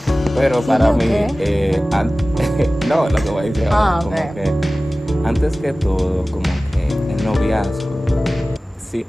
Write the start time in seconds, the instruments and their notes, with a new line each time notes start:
Already playing: tine electric piano E4
0.07 fingered electric bass D2, tine electric piano D3 D4 E4 F#4 C#5, kick, closed hi-hat, crash
0.37 closed hi-hat
0.54 closed hi-hat
0.80 fingered electric bass C#2, tine electric piano E3 D4 E4 F#4 D5, kick, closed hi-hat
1.00 snare, closed hi-hat
1.29 closed hi-hat
1.45 fingered electric bass D2, closed hi-hat
1.71 tine electric piano E3 D4 E4 F#4 C#5, closed hi-hat
1.91 fingered electric bass C#2, closed hi-hat
2.19 kick, closed hi-hat
2.34 fingered electric bass B1, tine electric piano D3 D4 E4 F#4 C5, closed hi-hat
2.43 tine electric piano C#5
2.62 kick, closed hi-hat
2.81 muted fingered electric bass stroke, snare, closed hi-hat
3.10 fingered electric bass C#2, kick, closed hi-hat
3.26 closed hi-hat
3.55 fingered electric bass C#2, snare, closed hi-hat
3.71 fingered electric bass D2, kick, closed hi-hat
4.01 closed hi-hat
4.17 closed hi-hat
4.44 fingered electric bass D2, tine electric piano D3 D4 E4 F#4 C#5, closed hi-hat
4.63 snare, closed hi-hat
4.92 closed hi-hat
5.06 fingered electric bass C#2, tine electric piano E3 D4 E4 F4 A4, closed hi-hat
5.15 tine electric piano F#4
5.35 kick, closed hi-hat
5.53 closed hi-hat
5.81 kick, closed hi-hat
5.99 fingered electric bass D2, closed hi-hat
6.27 closed hi-hat
6.44 fingered electric bass C#2, snare, closed hi-hat
6.73 fingered electric bass C#2, kick, closed hi-hat
6.88 fingered electric bass A#1, tine electric piano C#3 B3 D#4 F4 C#5, closed hi-hat
7.19 snare, closed hi-hat
7.34 fingered electric bass C2, tine electric piano C3 C4 E4 A4 A#4 D5, kick, closed hi-hat
7.64 closed hi-hat
7.80 closed hi-hat
8.07 fingered electric bass A#1, tine electric piano C3 C4 E4 A4 A#4 D5, kick, closed hi-hat
8.17 tine electric piano E5
8.26 snare, closed hi-hat